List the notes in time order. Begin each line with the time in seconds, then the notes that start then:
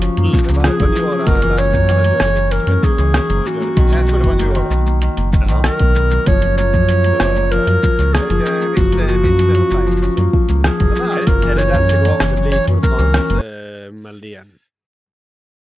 Already playing: F3 F#3 A#3 F#4
0.02 C#4, closed hi-hat, cabasa
0.17 F#2 A#3, closed hi-hat
0.33 F3, kick, cabasa
0.38 cabasa
0.43 cabasa
0.49 C#2 A#3, closed hi-hat, cabasa
0.54 cabasa
0.59 cabasa
0.64 F3 G#4, cross-stick, closed hi-hat, cabasa
0.80 F#1 F#3, kick, closed hi-hat
0.96 F3, cabasa
1.11 C#4, cabasa
1.19 cabasa
1.27 F#1 A#3 A#4, kick, closed hi-hat, cabasa
1.34 cabasa
1.42 E3, closed hi-hat
1.57 C#4 C#5, cabasa
1.73 F#2 A#3, kick, cabasa
1.89 E3, closed hi-hat, cabasa
2.04 A#3, closed hi-hat
2.20 F#1 E3, cross-stick, cabasa
2.36 F#3, cabasa
2.51 E3 A#4, closed hi-hat, cabasa
2.67 F#2 C#4, closed hi-hat
2.83 A#3 G#4, kick, cabasa
2.98 C#2 E3, closed hi-hat, cabasa
3.14 C#4, cross-stick, closed hi-hat, cabasa
3.30 F#1 A#3, closed hi-hat
3.46 E3 F#4, cabasa
3.61 A#3, cabasa
3.76 B1 D#3, kick, closed hi-hat, cabasa
3.92 F#3, closed hi-hat
4.08 D#3, cabasa
4.23 F#1 B3, kick, closed hi-hat
4.39 A#3, closed hi-hat, cabasa
4.55 D#3, closed hi-hat
4.70 B1 B3, cabasa
4.86 A#3, cabasa
5.02 D#3, closed hi-hat, cabasa
5.17 F#1 A#3, closed hi-hat
5.33 D#3, kick, cabasa
5.48 B1 D#3, closed hi-hat, cabasa
5.64 F#3 A#4, cross-stick, closed hi-hat, cabasa
5.79 B1 B3, kick, closed hi-hat
5.95 B3, cabasa
6.11 F#3, cabasa
6.26 F#1 F3 C#5, kick, closed hi-hat, cabasa
6.42 C#4, closed hi-hat
6.58 A#3 C#5, cabasa
6.73 F#2 F3, kick, cabasa
6.89 C#4, closed hi-hat, cabasa
7.04 A#3, closed hi-hat
7.20 F#1 F3, cross-stick, cabasa
7.36 A#3, cabasa
7.52 F3 A#4, closed hi-hat, cabasa
7.67 F#2 F#3, closed hi-hat
7.83 F3, kick, cabasa
7.99 C#2 C#4, closed hi-hat, cabasa
8.13 A#3 G#4, cross-stick, closed hi-hat, cabasa
8.30 F#1 F3, closed hi-hat
8.45 C#4, cabasa
8.61 A#3, cabasa
8.76 F#1 F3 F#4, kick, closed hi-hat, cabasa
8.92 A#3, closed hi-hat
9.01 G#4
9.07 F3 F#4, cabasa
9.24 F#2 F#3, kick, cabasa
9.39 F3, closed hi-hat, cabasa
9.55 C#4, closed hi-hat
9.70 F#1 A#3, cabasa
9.86 F3, cabasa
9.91 cabasa
9.96 cabasa
10.02 C#4, cabasa
10.17 F#2 A#3, closed hi-hat
10.33 F3, kick
10.49 C#2 A#3, closed hi-hat, cabasa
10.64 F3 G#4, cross-stick, closed hi-hat, cabasa
10.80 F#1 F#3, kick, closed hi-hat
10.96 F3, cabasa
11.11 C#4, cabasa
11.27 F#1 A#3 A#4, kick, closed hi-hat, cabasa
11.42 E3, closed hi-hat
11.58 C#4 C#5, cabasa
11.74 F#2 A#3, kick, cabasa
11.89 E3, closed hi-hat, cabasa
12.05 A#3, closed hi-hat
12.20 F#1 E3, cross-stick, cabasa
12.36 F#3, cabasa
12.52 E3 C#5, closed hi-hat, cabasa
12.67 F#2 C#4, closed hi-hat
12.83 A#3 A#4, kick, cabasa
12.99 C#2 E3, closed hi-hat, cabasa
13.14 C#4, cross-stick, closed hi-hat, cabasa
13.30 F#1 A#3, closed hi-hat